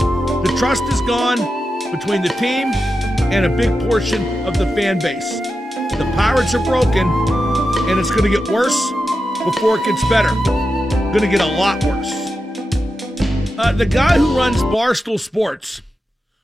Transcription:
0.00 1.15 F1 medium
0.00 3.18 C4 medium
0.00 3.19 D4 medium
0.00 3.20 F4 medium
0.00 0.02 G4 medium
0.00 1.59 G4 medium
0.00 0.03 A4 medium
0.00 1.59 A4 medium
0.00 3.20 C5 medium
0.00 0.51 C6 medium
0.00 muted clean electric guitar stroke soft
0.00 kick medium
0.00 closed hi-hat medium
0.28 0.41 D4 medium
0.28 closed hi-hat soft
0.46 0.65 C4 medium
0.46 1.43 B5 medium
0.46 cross-stick loud
0.46 closed hi-hat medium
0.91 muted clean electric guitar stroke soft
0.91 kick medium
0.91 closed hi-hat medium
1.18 1.32 E4 medium
1.18 closed hi-hat soft
1.37 1.56 D4 medium
1.37 closed hi-hat medium
1.41 1.88 A5 medium
1.81 closed hi-hat medium
1.85 3.24 G5 medium
1.85 muted clean electric guitar stroke soft
2.08 closed hi-hat soft
2.13 2.23 E4 medium
2.26 cross-stick medium
2.26 closed hi-hat medium
2.57 2.68 C4 medium
2.73 3.15 G1 medium
2.73 open hi-hat soft
2.77 muted clean electric guitar stroke soft
3.01 3.14 A3 medium
3.01 closed hi-hat soft
3.17 4.79 A#1 medium
3.17 3.58 A#3 medium
3.17 3.58 C4 medium
3.17 3.59 D4 medium
3.17 3.59 F4 medium
3.17 3.60 A4 medium
3.17 kick medium
3.17 closed hi-hat medium
3.22 3.38 A#3 medium
3.22 3.88 F5 medium
3.63 5.21 A#3 medium
3.63 5.21 C4 medium
3.63 5.22 D4 medium
3.63 5.22 F4 medium
3.63 5.23 A4 medium
3.63 kick medium
3.63 closed hi-hat medium
3.67 3.84 C4 medium
3.91 closed hi-hat soft
4.10 cross-stick loud
4.10 closed hi-hat medium
4.14 5.51 F5 medium
4.54 4.74 D4 medium
4.54 kick medium
4.54 closed hi-hat medium
4.82 closed hi-hat soft
5.01 closed hi-hat medium
5.31 5.41 A#3 medium
5.44 closed hi-hat medium
5.48 6.84 G#5 medium
5.48 muted clean electric guitar stroke soft
5.71 closed hi-hat soft
5.76 5.87 C4 medium
5.90 6.79 E1 loud
5.90 6.71 F3 medium
5.90 6.71 B3 medium
5.90 6.72 D4 medium
5.90 6.72 E4 medium
5.90 6.72 G#4 medium
5.90 cross-stick medium
5.90 closed hi-hat medium
5.95 6.11 D4 medium
6.19 kick medium
6.37 muted clean electric guitar stroke soft
6.37 open hi-hat soft
6.65 6.77 E4 medium
6.65 closed hi-hat soft
6.81 8.43 A1 medium
6.81 7.22 G3 medium
6.81 7.01 A3 medium
6.81 7.22 B3 medium
6.81 7.23 C4 medium
6.81 7.23 E4 medium
6.81 7.23 A4 medium
6.81 kick loud
6.81 closed hi-hat medium
6.86 7.32 C6 medium
7.26 8.84 G3 medium
7.26 8.85 B3 medium
7.26 8.85 C4 medium
7.26 8.86 E4 medium
7.26 8.86 B4 medium
7.26 kick medium
7.26 closed hi-hat medium
7.30 8.42 D6 loud
7.30 muted clean electric guitar stroke soft
7.55 7.69 D4 medium
7.55 closed hi-hat soft
7.73 7.93 C4 medium
7.73 cross-stick loud
7.73 closed hi-hat medium
8.18 muted clean electric guitar stroke soft
8.18 kick medium
8.18 closed hi-hat medium
8.45 8.59 E4 medium
8.45 closed hi-hat soft
8.64 8.83 D4 medium
8.64 9.14 C6 medium
8.64 closed hi-hat medium
9.07 closed hi-hat medium
9.12 10.49 B5 loud
9.12 muted clean electric guitar stroke soft
9.35 closed hi-hat soft
9.40 9.51 E4 medium
9.53 cross-stick medium
9.53 closed hi-hat medium
9.86 9.96 C4 medium
10.00 10.47 B1 medium
10.00 muted clean electric guitar stroke soft
10.00 open hi-hat soft
10.28 10.42 A3 medium
10.28 closed hi-hat soft
10.45 12.06 C2 loud
10.45 10.85 G3 medium
10.45 10.65 B3 medium
10.45 10.86 C4 medium
10.45 10.86 D4 medium
10.45 10.86 E4 medium
10.45 10.87 B4 medium
10.45 10.92 A5 medium
10.45 kick loud
10.45 closed hi-hat medium
10.90 12.48 G3 medium
10.90 12.48 C4 medium
10.90 11.10 C4 medium
10.90 12.49 D4 medium
10.90 12.49 E4 medium
10.90 12.50 D5 medium
10.90 12.70 G5 medium
10.90 kick medium
10.90 closed hi-hat soft
11.19 closed hi-hat soft
11.36 cross-stick loud
11.36 closed hi-hat medium
11.63 closed hi-hat soft
11.81 12.01 D4 medium
11.81 kick medium
11.81 closed hi-hat medium
12.08 cross-stick soft
12.08 closed hi-hat soft
12.27 closed hi-hat medium
12.55 12.68 B3 medium
12.55 closed hi-hat soft
12.72 muted clean electric guitar stroke soft
12.72 kick medium
12.72 closed hi-hat medium
12.99 13.13 B3 medium
12.99 closed hi-hat soft
13.17 13.44 G1 medium
13.17 13.37 C4 medium
13.17 closed hi-hat medium
13.22 snare soft
13.46 closed hi-hat soft
13.63 14.10 G1 medium
13.63 muted clean electric guitar stroke soft
13.63 closed hi-hat medium
13.63 mid tom medium
13.91 14.05 D4 medium
13.91 closed hi-hat soft
13.91 floor tom medium
14.08 14.74 F1 loud
14.08 14.49 G3 medium
14.08 14.49 C4 medium
14.08 14.50 D4 medium
14.08 14.50 F4 medium
14.08 14.29 F4 medium
14.08 14.50 A4 medium
14.08 kick loud
14.08 crash medium
14.13 14.60 B5 medium
14.53 14.74 G3 medium
14.53 14.74 C4 medium
14.53 14.74 D4 medium
14.53 14.74 F4 medium
14.53 kick medium
14.53 closed hi-hat soft
14.57 14.74 A4 medium
14.57 14.74 C6 medium
14.57 muted clean electric guitar stroke soft

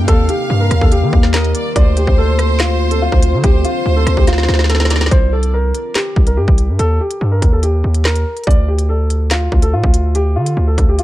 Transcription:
0.00 1.72 A#3 medium
0.08 0.28 D#2 loud
0.08 1.74 D#3 medium
0.08 1.74 G4 medium
0.08 0.28 A4 loud
0.08 1.30 F5 loud
0.08 kick loud
0.08 closed hi-hat medium
0.29 0.59 G4 medium
0.29 closed hi-hat medium
0.50 0.70 G2 loud
0.60 0.80 A#4 medium
0.71 0.81 D#2 loud
0.71 cross-stick medium
0.71 closed hi-hat medium
0.81 1.04 D#2 loud
0.81 0.91 A4 medium
0.81 kick loud
0.92 1.31 G4 medium
0.92 closed hi-hat medium
1.02 1.12 D#3 loud
1.13 1.53 D#2 loud
1.13 kick loud
1.23 snare medium
1.34 1.73 A#4 medium
1.34 1.54 D#5 medium
1.34 snare loud
1.34 clap medium
1.34 closed hi-hat medium
1.44 closed hi-hat medium
1.55 1.75 D5 medium
1.55 closed hi-hat loud
1.75 2.06 D2 loud
1.75 5.08 D3 medium
1.75 5.08 C4 medium
1.75 5.08 F4 medium
1.75 3.39 C5 loud
1.75 1.96 D5 loud
1.75 kick loud
1.75 closed hi-hat medium
1.97 2.17 G4 medium
1.97 closed hi-hat medium
2.07 3.08 D2 loud
2.07 kick medium
2.18 2.57 A4 medium
2.39 cross-stick medium
2.39 closed hi-hat medium
2.60 2.89 F4 medium
2.60 snare loud
2.60 clap loud
2.60 closed hi-hat medium
2.91 3.01 A4 medium
2.91 closed hi-hat medium
3.02 3.41 F4 medium
3.12 3.35 D2 loud
3.12 kick loud
3.22 closed hi-hat loud
3.33 3.43 D3 loud
3.43 3.64 D2 loud
3.43 3.63 G4 loud
3.43 4.86 C5 loud
3.43 kick loud
3.43 closed hi-hat medium
3.64 3.94 F4 medium
3.64 closed hi-hat medium
3.86 4.06 D2 loud
3.96 4.16 A4 medium
4.07 4.17 D2 loud
4.07 cross-stick medium
4.07 closed hi-hat medium
4.17 4.47 D2 loud
4.17 4.27 G4 medium
4.17 kick medium
4.27 4.67 F4 medium
4.27 snare medium
4.27 closed hi-hat medium
4.33 snare medium
4.38 snare medium
4.43 snare medium
4.48 5.09 D2 loud
4.48 snare medium
4.54 snare medium
4.59 snare medium
4.64 snare medium
4.69 5.09 A4 medium
4.69 snare medium
4.69 closed hi-hat medium
4.75 snare medium
4.80 snare loud
4.85 snare medium
4.90 5.10 D5 medium
4.90 snare loud
4.90 closed hi-hat loud
4.96 snare medium
5.01 snare loud
5.06 snare loud
5.11 5.72 C2 loud
5.11 5.31 C5 loud
5.11 kick loud
5.11 closed hi-hat medium
5.33 5.52 A4 medium
5.43 closed hi-hat medium
5.54 5.93 A#4 medium
5.75 closed hi-hat medium
5.95 6.25 G4 medium
5.95 snare loud
5.95 clap medium
5.95 closed hi-hat medium
6.16 6.39 C2 loud
6.16 kick medium
6.27 6.37 A#4 medium
6.27 closed hi-hat medium
6.37 6.47 G2 loud
6.37 6.77 G4 medium
6.48 6.70 C2 loud
6.48 kick loud
6.58 closed hi-hat medium
6.69 6.79 G2 loud
6.79 6.99 D#2 loud
6.79 6.99 A4 loud
6.79 closed hi-hat medium
7.00 7.30 G4 medium
7.11 closed hi-hat medium
7.21 7.41 G2 loud
7.32 7.51 A#4 medium
7.42 7.82 D#2 loud
7.42 kick medium
7.42 closed hi-hat medium
7.52 7.62 A4 medium
7.63 8.03 G4 medium
7.63 closed hi-hat medium
7.84 8.24 D#2 loud
7.94 closed hi-hat medium
8.05 8.45 A#4 medium
8.05 snare loud
8.05 clap medium
8.15 closed hi-hat medium
8.37 closed hi-hat soft
8.44 9.48 D2 loud
8.44 8.67 D5 loud
8.44 kick loud
8.44 closed hi-hat medium
8.51 closed hi-hat medium
8.68 8.88 G4 medium
8.79 closed hi-hat medium
8.89 9.28 A4 medium
9.10 closed hi-hat medium
9.31 9.61 F4 medium
9.31 snare loud
9.31 clap medium
9.31 closed hi-hat medium
9.52 9.74 D2 loud
9.52 kick loud
9.62 9.72 A4 medium
9.62 closed hi-hat medium
9.73 9.83 A2 loud
9.73 10.13 F4 medium
9.84 10.37 D2 loud
9.84 kick loud
9.94 closed hi-hat medium
10.15 10.35 G4 loud
10.15 closed hi-hat medium
10.36 10.56 D3 loud
10.36 10.65 F4 medium
10.46 closed hi-hat medium
10.57 10.77 D2 loud
10.67 10.87 A4 medium
10.78 10.98 D2 loud
10.78 kick medium
10.78 closed hi-hat medium
10.89 10.98 G4 medium
10.99 11.04 F4 medium
10.99 closed hi-hat medium

